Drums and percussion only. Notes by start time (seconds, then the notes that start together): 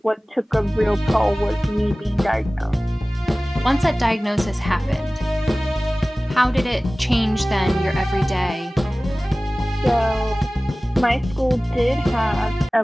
0.53 kick, closed hi-hat
0.67 closed hi-hat
0.81 muted conga
0.95 closed hi-hat
1.08 kick, snare, closed hi-hat, high conga
1.24 closed hi-hat
1.50 closed hi-hat
1.63 kick, closed hi-hat
1.77 closed hi-hat
1.91 muted conga, low conga
2.05 closed hi-hat
2.18 kick, snare, closed hi-hat, high conga
2.33 closed hi-hat
2.45 high conga
2.60 closed hi-hat
2.73 kick, closed hi-hat
2.87 closed hi-hat
3.01 muted conga
3.15 closed hi-hat
3.28 kick, snare, closed hi-hat, high conga
3.43 closed hi-hat
3.56 low conga
3.69 closed hi-hat
3.83 kick, closed hi-hat, low conga
3.97 closed hi-hat
4.11 muted conga
4.24 closed hi-hat
4.38 kick, snare, closed hi-hat, high conga
4.53 closed hi-hat
4.65 high conga
4.79 closed hi-hat
4.93 kick, closed hi-hat
5.06 closed hi-hat
5.20 open hi-hat, muted conga
5.34 closed hi-hat
5.47 kick, snare, closed hi-hat, high conga
5.63 closed hi-hat
5.76 open hi-hat
5.89 closed hi-hat
6.03 kick, closed hi-hat
6.16 closed hi-hat
6.30 open hi-hat, muted conga, low conga
6.44 closed hi-hat
6.57 kick, snare, closed hi-hat, high conga
6.73 closed hi-hat
6.84 open hi-hat, high conga
6.99 closed hi-hat
7.12 kick, closed hi-hat
7.26 closed hi-hat
7.39 open hi-hat, muted conga
7.54 closed hi-hat
7.66 kick, snare, closed hi-hat, high conga
7.82 closed hi-hat
7.94 open hi-hat, low conga
8.08 closed hi-hat
8.21 kick, closed hi-hat, muted conga, low conga
8.36 closed hi-hat
8.49 open hi-hat, muted conga
8.63 closed hi-hat
8.77 kick, snare, closed hi-hat, high conga
8.92 closed hi-hat
9.04 open hi-hat, high conga
9.19 closed hi-hat
9.32 kick, closed hi-hat
9.45 closed hi-hat
9.58 open hi-hat, muted conga
9.73 closed hi-hat
9.86 kick, snare, closed hi-hat, high conga
10.01 closed hi-hat
10.14 open hi-hat
10.28 closed hi-hat
10.42 kick, closed hi-hat
10.55 closed hi-hat
10.69 open hi-hat, muted conga, low conga
10.83 closed hi-hat
10.96 kick, snare, closed hi-hat, high conga
11.11 closed hi-hat
11.23 open hi-hat, high conga
11.37 closed hi-hat
11.51 kick, closed hi-hat
11.64 closed hi-hat
11.78 open hi-hat, muted conga
11.92 closed hi-hat
12.05 kick, snare, closed hi-hat, high conga
12.20 closed hi-hat
12.33 open hi-hat, low conga
12.47 closed hi-hat
12.60 kick, closed hi-hat, low conga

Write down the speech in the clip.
what took a real toll was me being diagnosed. Once that diagnosis happened, how did it change then your everyday? So, my school did have a